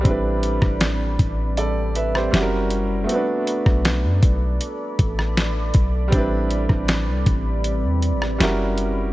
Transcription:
Already playing: D5 B5
0.01 G3 C4
0.05 A1 G3 C4 D4 E4, kick, closed hi-hat
0.11 B4
0.43 closed hi-hat
0.62 A1, kick, cross-stick
0.81 snare, closed hi-hat
1.19 A1, kick, closed hi-hat
1.57 A4 D5, closed hi-hat
1.95 B4 E5, closed hi-hat
2.15 G4 C5, cross-stick
2.31 F#1 G3 C#4 E4 F#4, snare, closed hi-hat
2.36 G4
2.42 A#4
2.70 closed hi-hat
3.04 A3 B3
3.09 C4 F#4 A4 D5 B5, closed hi-hat
3.14 D4 B4
3.47 closed hi-hat
3.66 B1, kick, cross-stick
3.85 snare, closed hi-hat
4.04 F#2
4.23 B1, kick, closed hi-hat
4.61 closed hi-hat
4.99 A1, kick, closed hi-hat
5.18 cross-stick
5.37 snare, closed hi-hat
5.74 B1, kick, closed hi-hat
6.08 G3 C4
6.13 A1 G3 C4 D4 E4, kick, closed hi-hat
6.18 B4
6.51 closed hi-hat
6.69 A1, kick, cross-stick
6.88 snare, closed hi-hat
7.07 C2
7.26 A1, kick, closed hi-hat
7.64 closed hi-hat
7.84 E2
8.02 closed hi-hat
8.12 A1
8.22 cross-stick
8.38 F#1 G3 C#4 E4 F#4, snare, closed hi-hat
8.43 A#4
8.77 closed hi-hat

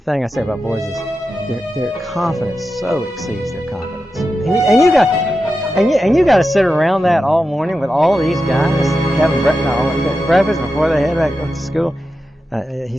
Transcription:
0.33 C#2 C#3 G#4
0.66 E5
0.98 E3 G#4 C#6
1.30 G#1 G#2 D#5
1.94 E3 G#4 C#5 C#6
2.18 C#5
2.25 B1 B2 B4
2.88 F#3 B4 D#6
3.20 E1 E2
3.83 G#3 B4 E6
4.16 F#1 F#2 A4
4.48 F#5
4.80 F#3 A4 D#6
5.11 G#1 G#2 E5
5.43 D#5
5.75 F#3 G#4 C5 C6
6.06 C#2 C#3 C#5
6.70 E3 G#4 C#6
7.02 G#1 G#2
7.67 E3 G#4 C#6
7.98 C#2 C#3 E3 G#4 C#5 C#6

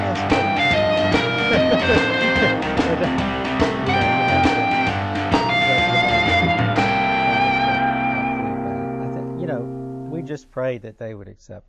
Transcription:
Already playing: G1 G2 D3
0.15 G1 G2 D3, snare, ride
0.29 G1 G2 E3 G5, kick, snare, ride
0.56 C2 G2 D3 F5, snare, ride
0.71 G1 G2 F3 D#5, kick, ride
0.97 G1 G2 F3, snare, ride
1.11 B1 G2 E3 A#4, kick, snare, ride
1.37 D2 G2 D3, snare, ride
1.52 F1 F2 C3 D#5, kick, ride
1.79 F1 F2 C3 C5, snare, ride
1.94 A1 F2 D3, kick, snare, ride
2.10 C5
2.21 A1 F2 C3, snare, ride
2.35 A1 F2 D#3, kick, snare, ride
2.61 C2 F2 D#3, snare, ride
2.76 D#2 F2 D3, kick, snare, ride
3.03 D2 F2 C3, snare, ride
3.18 C2 C3 G3, kick, ride
3.44 C2 C3 G3, snare, ride
3.59 C2 C3 A3, kick, snare, ride
3.86 G2 C3 G3 G5, snare, ride
4.01 F1 F2 C3, kick, ride
4.28 F1 F2 D#3, snare, ride
4.43 A1 F2 D3 G5, kick, snare, ride
4.71 A1 F2 C3, snare, ride
4.86 G1 G2 D3, kick, snare, ride
5.15 G1 G2 D3, snare, ride
5.31 B1 G2 E3 A#5, kick, snare, ride
5.49 F5
5.60 B1 G2 D3, snare, ride
5.77 B1 G2 F3, kick, ride
6.08 D2 G2 F3, snare, ride
6.26 F2 G2 E3, kick, snare
6.42 mid tom
6.57 D2 G2 D3, floor tom
6.75 C2 C3 A#3 E4 A4 G5, snare, crash

